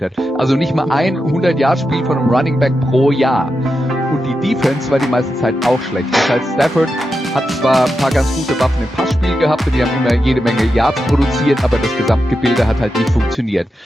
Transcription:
0.17 3.86 C3 medium
0.17 3.86 E3 medium
0.17 1.90 G3 medium
0.17 1.90 A3 medium
0.17 1.88 C4 medium
0.17 1.88 E4 medium
0.17 3.86 E4 medium
0.17 1.88 A4 medium
1.91 3.61 C3 medium
1.91 3.88 A3 medium
1.91 3.62 B3 medium
1.91 3.62 C4 medium
1.91 3.62 A4 medium
1.91 3.88 B4 medium
3.65 3.90 C3 medium
3.65 3.90 B3 medium
3.65 3.88 C4 medium
3.65 3.90 E4 medium
3.89 8.07 G3 medium
3.89 5.84 C4 medium
3.89 6.11 C4 medium
3.89 5.84 F4 medium
3.89 6.11 F4 medium
3.89 5.84 G4 medium
4.64 snare medium
4.64 clap loud
5.01 clap medium
5.64 snare medium
5.64 clap loud
6.12 8.07 B3 medium
6.12 8.09 B3 medium
6.12 8.07 D4 medium
6.12 8.09 D4 medium
6.12 8.08 G4 medium
6.62 snare medium
6.62 clap loud
6.87 7.10 A5 medium
7.00 clap medium
7.12 7.35 G5 medium
7.12 snare soft
7.25 snare soft
7.37 7.60 E5 medium
7.49 snare medium
7.62 8.08 D5 medium
7.74 snare medium
7.87 snare medium
7.99 snare medium
8.11 8.34 C4 medium
8.11 8.34 E4 medium
8.11 8.34 A4 medium
8.11 kick loud
8.11 crash medium
8.48 8.78 C4 medium
8.48 8.78 E4 medium
8.48 8.79 B4 medium
8.61 kick loud
8.61 snare medium
8.61 clap loud
8.98 9.13 C4 medium
8.98 9.13 E4 medium
8.98 9.13 A4 medium
9.11 kick loud
9.23 9.53 C4 medium
9.23 9.53 E4 medium
9.23 9.53 A4 medium
9.60 kick loud
9.60 snare medium
9.60 clap loud
9.72 9.84 C4 medium
9.72 9.85 E4 medium
9.72 9.84 A4 medium
9.85 10.34 C3 medium
9.85 10.34 B3 medium
9.85 10.35 C4 medium
9.85 10.35 A4 loud
10.10 kick loud
10.47 10.77 C3 medium
10.47 10.77 B3 medium
10.47 10.77 C4 medium
10.47 10.77 A4 loud
10.59 kick loud
10.59 snare medium
10.59 clap loud
10.84 11.07 D5 medium
10.96 11.11 C3 medium
10.96 11.11 B3 medium
10.96 11.11 C4 medium
10.96 11.11 A4 medium
11.09 11.32 E5 medium
11.09 kick loud
11.21 11.51 C3 medium
11.21 11.51 B3 medium
11.21 11.51 C4 medium
11.21 11.51 A4 medium
11.34 11.57 G5 medium
11.59 11.82 A5 medium
11.59 kick loud
11.59 snare medium
11.59 clap loud
11.71 11.83 C3 medium
11.71 11.83 B3 medium
11.71 11.82 C4 medium
11.71 11.83 A4 medium
11.83 12.33 C4 medium
11.83 12.33 F4 medium
11.83 12.33 G4 loud
11.83 12.06 C6 medium
12.08 kick loud
12.45 12.75 C4 medium
12.45 12.75 F4 medium
12.45 12.75 G4 medium
12.57 kick loud
12.57 snare medium
12.57 clap loud
12.95 13.10 C4 medium
12.95 13.10 F4 medium
12.95 13.10 A4 medium
13.07 kick loud
13.19 13.35 C4 medium
13.19 13.35 F4 medium
13.19 13.35 G4 medium

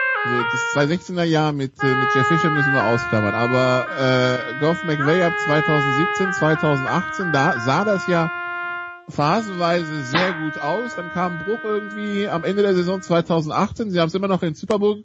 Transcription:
0.00 0.17 C5 medium
0.16 0.42 G#4 medium
0.40 0.86 A#4 medium
1.81 2.57 G#4 loud
2.55 2.82 G4 medium
2.81 3.86 F4 medium
3.87 5.08 D#4 medium
5.07 6.26 G#4 medium
6.25 6.57 G4 medium
6.56 6.89 F4 medium
6.87 7.22 D#4 medium
7.21 7.58 G4 medium
7.57 9.06 F4 medium
9.23 13.32 D#4 medium

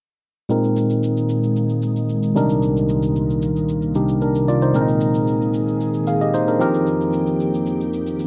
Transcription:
0.49 2.32 A#2 medium
0.49 2.34 A#2 medium
0.49 4.71 D#3 medium
0.49 2.32 G#3 medium
0.49 2.34 G#3 medium
0.49 2.32 C4 medium
0.49 2.33 D#4 medium
0.49 2.33 A#4 medium
0.49 shaker medium
0.64 shaker soft
0.76 shaker medium
0.90 shaker medium
1.03 shaker medium
1.17 shaker soft
1.29 shaker medium
1.44 shaker soft
1.56 shaker medium
1.69 shaker soft
1.82 shaker medium
1.96 shaker medium
2.09 shaker medium
2.23 shaker medium
2.35 4.73 C2 medium
2.35 3.92 C3 medium
2.35 4.73 C3 medium
2.35 3.92 G3 medium
2.35 8.27 A#3 medium
2.35 3.92 D4 medium
2.35 3.92 D#4 medium
2.35 3.93 A#4 medium
2.35 shaker medium
2.50 shaker medium
2.62 shaker medium
2.77 shaker soft
2.89 shaker medium
3.03 shaker medium
3.16 shaker medium
3.30 shaker soft
3.42 shaker medium
3.56 shaker soft
3.69 shaker medium
3.82 shaker soft
3.95 4.75 C3 medium
3.95 4.75 G3 soft
3.95 4.21 D4 soft
3.95 4.22 D#4 soft
3.95 4.22 G4 medium
3.95 shaker medium
4.09 shaker soft
4.21 4.47 D4 soft
4.21 4.47 A#4 medium
4.21 shaker medium
4.35 shaker medium
4.48 4.62 F4 medium
4.48 4.61 D5 medium
4.48 shaker medium
4.62 4.81 D#4 medium
4.62 4.87 C5 medium
4.62 shaker medium
4.74 6.56 A#2 medium
4.74 8.27 D#3 medium
4.74 6.57 G#3 medium
4.74 6.57 C4 medium
4.74 4.82 D4 medium
4.74 6.59 G#4 medium
4.74 6.05 A#4 medium
4.74 shaker medium
4.82 6.08 D#4 medium
4.89 shaker soft
5.01 shaker medium
5.14 shaker medium
5.28 shaker medium
5.42 shaker soft
5.54 shaker medium
5.68 shaker soft
5.81 shaker medium
5.94 shaker soft
6.07 6.21 G#4 medium
6.07 6.21 F5 medium
6.07 shaker medium
6.21 6.34 G4 medium
6.21 6.34 D#5 medium
6.21 shaker medium
6.34 6.48 D#4 medium
6.34 6.47 C5 medium
6.34 shaker medium
6.48 6.73 D4 medium
6.48 6.60 A#4 medium
6.48 shaker medium
6.59 8.27 F2 medium
6.59 8.27 F3 medium
6.59 8.27 C4 medium
6.59 8.27 D#4 medium
6.59 8.27 G4 medium
6.59 8.27 A#4 medium
6.59 shaker medium
6.74 shaker medium
6.87 shaker medium
7.01 shaker soft
7.13 shaker medium
7.27 shaker medium
7.40 shaker medium
7.54 shaker soft
7.66 shaker medium
7.81 shaker soft
7.93 shaker medium
8.06 shaker soft
8.19 shaker medium

